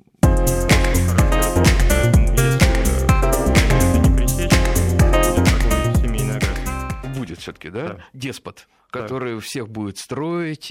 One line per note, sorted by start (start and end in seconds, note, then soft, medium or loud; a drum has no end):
0.23 0.34 F2 loud
0.23 0.67 F3 loud
0.23 0.67 C4 medium
0.23 0.67 D#4 medium
0.23 0.67 F4 medium
0.23 1.90 F4 medium
0.23 0.67 G#4 medium
0.23 0.67 C5 loud
0.23 kick loud
0.23 closed hi-hat medium
0.23 cabasa soft
0.37 closed hi-hat soft
0.47 0.67 F1 loud
0.47 open hi-hat loud
0.47 cabasa medium
0.60 2.67 G5 medium
0.60 closed hi-hat soft
0.60 cabasa soft
0.71 0.82 F2 loud
0.71 0.87 F3 medium
0.71 0.87 C4 medium
0.71 0.87 D#4 medium
0.71 0.87 F4 medium
0.71 0.87 G#4 medium
0.71 0.87 C5 loud
0.71 kick loud
0.71 clap loud
0.71 closed hi-hat medium
0.71 cabasa soft
0.84 finger snap medium
0.84 closed hi-hat soft
0.95 1.28 F2 medium
0.95 2.67 C5 medium
0.95 open hi-hat medium
0.95 cabasa medium
1.08 closed hi-hat soft
1.08 cabasa soft
1.18 1.30 F3 medium
1.18 1.30 C4 medium
1.18 1.30 D#4 medium
1.18 1.30 F4 medium
1.18 1.30 G#4 medium
1.18 1.30 D5 medium
1.18 finger snap medium
1.18 kick loud
1.18 closed hi-hat medium
1.18 cabasa soft
1.32 1.52 F3 medium
1.32 1.52 C4 medium
1.32 1.52 D#4 medium
1.32 1.48 D#4 medium
1.32 1.52 F4 medium
1.32 1.52 G#4 medium
1.32 1.52 C5 medium
1.32 closed hi-hat soft
1.32 cabasa soft
1.42 open hi-hat loud
1.42 cabasa medium
1.56 1.75 F2 medium
1.56 1.70 F3 medium
1.56 1.70 C4 medium
1.56 1.70 D#4 medium
1.56 1.70 F4 medium
1.56 1.70 G#4 medium
1.56 1.70 A#4 medium
1.56 closed hi-hat soft
1.56 cabasa soft
1.66 kick loud
1.66 clap loud
1.66 closed hi-hat medium
1.66 cabasa soft
1.80 1.88 F1 loud
1.80 finger snap medium
1.80 closed hi-hat soft
1.80 cabasa soft
1.90 2.01 C2 loud
1.90 4.57 C4 medium
1.90 2.08 D4 medium
1.90 open hi-hat medium
1.90 cabasa medium
2.03 2.12 A#2 loud
2.03 closed hi-hat soft
2.03 cabasa soft
2.14 2.25 C2 loud
2.14 kick loud
2.14 closed hi-hat medium
2.14 cabasa soft
2.24 4.48 G4 medium
2.24 closed hi-hat soft
2.37 2.58 C3 loud
2.37 2.55 A#3 medium
2.37 open hi-hat loud
2.37 cabasa medium
2.51 closed hi-hat soft
2.51 cabasa soft
2.61 2.72 C2 loud
2.61 2.78 C3 medium
2.61 2.78 C4 medium
2.61 2.78 E4 medium
2.61 2.78 G4 medium
2.61 2.78 A#4 medium
2.61 2.78 C5 medium
2.61 kick loud
2.61 clap loud
2.61 closed hi-hat medium
2.61 cabasa soft
2.75 4.57 D5 medium
2.75 finger snap medium
2.75 closed hi-hat soft
2.85 3.19 C2 loud
2.85 open hi-hat loud
2.85 cabasa medium
2.99 closed hi-hat soft
2.99 cabasa soft
3.09 3.18 C4 medium
3.09 finger snap medium
3.09 kick loud
3.09 closed hi-hat medium
3.09 cabasa soft
3.22 3.30 C3 loud
3.22 3.29 C4 medium
3.22 3.30 C4 medium
3.22 3.30 E4 medium
3.22 3.30 G4 medium
3.22 3.30 A#4 medium
3.22 3.30 E5 loud
3.22 closed hi-hat soft
3.22 cabasa soft
3.33 3.57 C3 medium
3.33 3.57 C4 medium
3.33 3.57 E4 medium
3.33 3.58 G4 medium
3.33 3.57 A#4 medium
3.33 3.57 D5 loud
3.33 open hi-hat loud
3.33 cabasa medium
3.46 3.65 C2 medium
3.46 closed hi-hat soft
3.46 cabasa soft
3.56 kick loud
3.56 clap loud
3.56 closed hi-hat medium
3.56 cabasa soft
3.70 3.78 C3 loud
3.70 3.95 F3 medium
3.70 3.95 C4 medium
3.70 3.95 D#4 medium
3.70 3.95 F4 medium
3.70 3.95 G#4 medium
3.70 3.95 C5 medium
3.70 finger snap medium
3.70 closed hi-hat soft
3.70 cabasa soft
3.80 3.91 F2 loud
3.80 6.58 F4 medium
3.80 open hi-hat loud
3.80 cabasa medium
3.94 4.02 D#2 loud
3.94 closed hi-hat soft
3.94 cabasa soft
4.04 4.15 F2 loud
4.04 kick loud
4.04 closed hi-hat medium
4.04 cabasa soft
4.18 closed hi-hat soft
4.28 4.48 F1 loud
4.28 open hi-hat loud
4.28 cabasa medium
4.42 closed hi-hat soft
4.42 cabasa soft
4.52 4.63 F2 loud
4.52 4.68 F3 medium
4.52 4.68 C4 medium
4.52 4.68 D#4 medium
4.52 4.68 F4 medium
4.52 4.68 G#4 medium
4.52 4.68 C5 loud
4.52 kick loud
4.52 clap loud
4.52 closed hi-hat medium
4.52 cabasa soft
4.56 6.58 C5 medium
4.65 6.58 G5 medium
4.65 finger snap medium
4.65 closed hi-hat soft
4.76 5.09 F2 loud
4.76 open hi-hat loud
4.76 cabasa medium
4.89 closed hi-hat soft
4.89 cabasa soft
4.99 5.11 F3 medium
4.99 5.11 C4 medium
4.99 5.11 D#4 medium
4.99 5.11 F4 medium
4.99 5.11 G#4 medium
4.99 5.11 D5 medium
4.99 finger snap medium
4.99 kick loud
4.99 closed hi-hat medium
4.99 cabasa soft
5.13 5.33 F3 medium
5.13 5.34 C4 medium
5.13 5.33 D#4 medium
5.13 5.29 D#4 loud
5.13 5.33 F4 medium
5.13 5.33 G#4 medium
5.13 5.33 C5 medium
5.13 closed hi-hat soft
5.13 cabasa soft
5.23 open hi-hat loud
5.23 cabasa medium
5.37 5.56 F2 medium
5.37 5.51 F3 medium
5.37 5.51 C4 medium
5.37 5.51 D#4 medium
5.37 5.51 F4 medium
5.37 5.51 G#4 medium
5.37 5.51 A#4 medium
5.37 closed hi-hat soft
5.37 cabasa soft
5.47 kick loud
5.47 clap loud
5.47 closed hi-hat medium
5.47 cabasa soft
5.60 5.69 F1 loud
5.60 finger snap medium
5.60 closed hi-hat soft
5.60 cabasa soft
5.71 5.82 C2 loud
5.71 7.85 C4 medium
5.71 5.89 D#4 medium
5.71 open hi-hat loud
5.71 cabasa medium
5.84 5.93 A#2 loud
5.84 closed hi-hat soft
5.84 cabasa soft
5.95 6.06 C2 loud
5.95 kick loud
5.95 closed hi-hat medium
5.95 cabasa soft
6.08 closed hi-hat soft
6.17 6.38 C3 loud
6.17 7.85 G4 medium
6.17 7.85 D5 medium
6.17 open hi-hat loud
6.17 cabasa medium
6.32 closed hi-hat soft
6.32 cabasa soft
6.42 6.53 C2 loud
6.42 6.59 C3 medium
6.42 6.59 D4 medium
6.42 6.59 D#4 medium
6.42 6.59 G4 medium
6.42 6.59 A#4 medium
6.42 6.59 C5 medium
6.42 kick loud
6.42 clap loud
6.42 closed hi-hat medium
6.42 cabasa soft
6.56 finger snap medium
6.56 closed hi-hat soft
6.56 cabasa soft
6.66 6.99 C2 medium
6.66 7.01 C4 loud
6.66 open hi-hat loud
6.66 cabasa medium
6.80 closed hi-hat soft
6.80 cabasa soft
6.90 finger snap medium
6.90 kick loud
6.90 closed hi-hat medium
6.90 cabasa soft
7.03 7.11 C3 loud
7.03 7.11 D4 medium
7.03 7.11 D#4 medium
7.03 7.37 F4 medium
7.03 7.11 G4 medium
7.03 7.11 A#4 medium
7.03 7.11 D#5 loud
7.03 clap soft
7.03 closed hi-hat soft
7.03 cabasa soft
7.14 open hi-hat loud
7.14 cabasa medium
7.27 7.46 C2 medium
7.27 closed hi-hat soft
7.27 cabasa soft
7.37 7.48 C3 medium
7.37 7.48 D4 medium
7.37 7.48 D#4 medium
7.37 7.48 G4 medium
7.37 7.48 A#4 medium
7.37 7.48 D#5 medium
7.37 kick loud
7.37 clap loud
7.37 closed hi-hat medium
7.37 cabasa soft
7.51 7.76 F2 loud
7.51 7.59 C3 medium
7.51 7.59 D4 medium
7.51 7.59 D#4 medium
7.51 7.59 G4 medium
7.51 7.59 A#4 medium
7.51 7.59 C5 medium
7.51 finger snap medium
7.51 closed hi-hat soft
7.51 cabasa soft
7.61 7.84 C3 medium
7.61 7.84 D4 medium
7.61 7.84 D#4 medium
7.61 7.84 G4 medium
7.61 7.84 A#4 medium
7.61 7.84 D5 medium
7.61 open hi-hat loud
7.61 cabasa medium
7.75 7.83 A#1 medium
7.75 closed hi-hat soft
7.75 cabasa soft